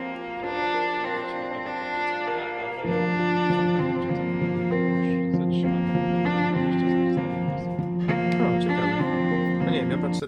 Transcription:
0.00 0.44 F3 medium
0.00 0.44 A#3 medium
0.00 1.36 D4 medium
0.00 0.11 F4 medium
0.43 0.72 F3 loud
0.43 1.06 D4 loud
0.74 0.91 A#3 medium
1.04 1.22 F3 loud
1.04 1.67 C4 medium
1.36 1.64 D4 medium
1.66 1.95 F3 medium
1.66 2.28 D4 loud
1.96 2.25 F4 medium
2.27 2.87 A#3 medium
2.27 2.56 A#3 loud
2.58 2.75 A#3 medium
2.88 3.17 F3 medium
2.88 3.80 D4 loud
3.19 3.36 F4 medium
3.50 3.79 F3 loud
3.79 3.98 F3 medium
3.79 4.11 C4 medium
4.10 4.40 F3 medium
4.10 4.73 A#3 medium
4.42 4.59 F3 medium
4.71 5.17 C4 medium
4.71 5.01 A#4 medium
5.33 5.62 F3 medium
5.64 6.27 A#3 loud
5.64 5.81 C4 medium
5.95 6.12 F3 loud
6.25 6.55 D4 loud
6.25 6.54 F4 medium
6.56 6.85 F3 medium
6.56 7.19 C4 loud
6.87 7.04 F4 medium
7.17 7.46 F3 medium
7.17 7.63 A#3 medium
7.48 7.65 F3 medium
7.79 8.07 F3 medium
8.08 8.26 F3 medium
8.08 8.71 A#3 loud
8.40 8.68 F4 medium
8.69 9.01 D4 loud
8.99 9.30 F3 loud
8.99 9.62 C4 loud
9.31 9.48 A#3 medium
9.60 9.79 F3 medium
9.60 10.07 A#3 medium
9.92 10.20 D4 medium

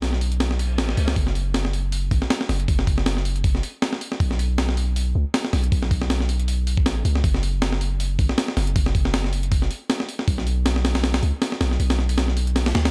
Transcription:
0.00 0.80 B1 loud
0.00 snare loud
0.00 open hi-hat medium
0.13 snare soft
0.21 open hi-hat medium
0.32 closed hi-hat soft
0.40 snare loud
0.40 open hi-hat medium
0.40 reverse cymbal medium
0.51 snare soft
0.59 open hi-hat medium
0.78 0.96 A1 medium
0.78 snare loud
0.78 open hi-hat medium
0.89 snare medium
0.97 1.15 C#2 loud
0.97 open hi-hat medium
1.08 snare loud
1.08 open hi-hat medium
1.16 2.10 F#1 loud
1.16 kick loud
1.16 open hi-hat medium
1.27 snare soft
1.35 open hi-hat medium
1.54 snare loud
1.54 open hi-hat medium
1.65 snare medium
1.73 open hi-hat medium
1.92 open hi-hat medium
2.11 2.21 G#1 medium
2.11 kick medium
2.11 open hi-hat medium
2.22 snare soft
2.30 snare loud
2.30 open hi-hat medium
2.41 snare medium
2.49 2.67 F#1 loud
2.49 snare medium
2.49 open hi-hat medium
2.60 closed hi-hat soft
2.68 3.62 F#1 loud
2.68 kick loud
2.68 open hi-hat medium
2.79 snare soft
2.87 kick medium
2.87 open hi-hat medium
2.98 snare soft
3.06 snare loud
3.06 open hi-hat medium
3.17 snare soft
3.25 open hi-hat medium
3.36 closed hi-hat soft
3.44 kick loud
3.44 open hi-hat medium
3.55 snare soft
3.63 open hi-hat medium
3.82 snare loud
3.82 open hi-hat medium
3.93 snare medium
4.01 open hi-hat medium
4.12 snare soft
4.20 5.14 B1 loud
4.20 kick loud
4.20 open hi-hat medium
4.31 snare soft
4.39 open hi-hat medium
4.58 snare loud
4.58 open hi-hat medium
4.69 snare medium
4.77 open hi-hat medium
4.96 open hi-hat medium
5.15 5.25 C#2 medium
5.34 snare loud
5.34 open hi-hat medium
5.45 snare medium
5.53 5.70 B1 loud
5.53 snare medium
5.53 open hi-hat medium
5.64 closed hi-hat soft
5.72 6.87 B1 loud
5.72 kick loud
5.72 open hi-hat medium
5.83 snare soft
5.91 kick medium
5.91 open hi-hat medium
6.01 snare soft
6.10 snare loud
6.10 open hi-hat medium
6.20 snare soft
6.29 open hi-hat medium
6.39 closed hi-hat soft
6.48 open hi-hat medium
6.67 open hi-hat medium
6.77 kick medium
6.86 7.03 A1 medium
6.86 snare loud
6.86 open hi-hat medium
7.05 7.22 C#2 loud
7.05 open hi-hat medium
7.15 snare soft
7.24 8.18 F#1 loud
7.24 kick loud
7.24 open hi-hat medium
7.34 snare soft
7.43 open hi-hat medium
7.62 snare loud
7.62 open hi-hat medium
7.72 snare medium
7.81 open hi-hat medium
8.00 open hi-hat medium
8.19 8.28 G#1 medium
8.19 kick medium
8.19 open hi-hat medium
8.29 snare medium
8.38 snare loud
8.38 open hi-hat medium
8.48 snare medium
8.57 8.74 F#1 loud
8.57 snare medium
8.57 open hi-hat medium
8.67 closed hi-hat soft
8.76 9.69 F#1 loud
8.76 kick loud
8.76 open hi-hat medium
8.86 snare soft
8.95 kick medium
8.95 open hi-hat medium
9.05 snare medium
9.14 snare loud
9.14 open hi-hat medium
9.24 snare soft
9.33 open hi-hat medium
9.43 closed hi-hat soft
9.52 kick loud
9.52 open hi-hat medium
9.62 snare soft
9.71 open hi-hat medium
9.90 snare loud
9.90 open hi-hat medium
10.00 snare medium
10.09 open hi-hat medium
10.19 snare soft
10.28 11.21 B1 loud
10.28 kick loud
10.28 open hi-hat medium
10.38 snare soft
10.47 open hi-hat medium
10.66 snare loud
10.66 open hi-hat medium
10.76 snare medium
10.85 snare loud
10.85 open hi-hat medium
10.95 snare loud
10.95 open hi-hat medium
11.04 snare loud
11.04 open hi-hat medium
11.14 snare loud
11.14 open hi-hat medium
11.23 11.32 C#2 loud
11.23 open hi-hat medium
11.42 snare loud
11.42 open hi-hat medium
11.52 snare medium
11.61 11.78 B1 loud
11.61 snare loud
11.61 open hi-hat medium
11.71 snare soft
11.80 12.73 B1 loud
11.80 open hi-hat medium
11.90 snare loud
11.90 open hi-hat medium
11.99 snare soft
12.09 open hi-hat medium
12.18 snare loud
12.18 open hi-hat medium
12.28 snare soft
12.37 open hi-hat medium
12.47 closed hi-hat soft
12.56 snare loud
12.56 open hi-hat medium
12.66 snare loud
12.66 open hi-hat medium
12.75 12.91 D2 loud
12.75 snare loud
12.75 open hi-hat medium
12.85 snare loud
12.85 open hi-hat medium

